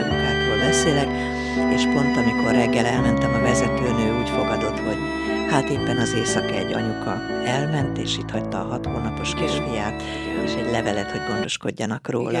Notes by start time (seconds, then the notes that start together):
Already playing: A3 F#4 D5 F#6
0.10 D2 G4 G6
0.59 B3 G4 E5
1.07 B3 B5
1.56 B3 G4 E5
2.50 B3 G4 E5
2.95 C#2 C#4 C#6
3.41 A3 G4 E5
3.86 D4 D6
4.32 A3 G4 E5
4.77 E4 E6
5.26 A3 G4 E5
5.76 A1 G4 G6
6.27 A3 F#4 D5
6.78 F#4 F#6
7.29 A3 F#4 D5
7.80 A1
8.33 A3 E4 C#5
8.85 D2 D4 D6
9.37 A3 F#4 D5
9.86 E4 E6
10.36 A3 F#4 D5
10.86 F#4 F#6
11.34 A3 F#4 D5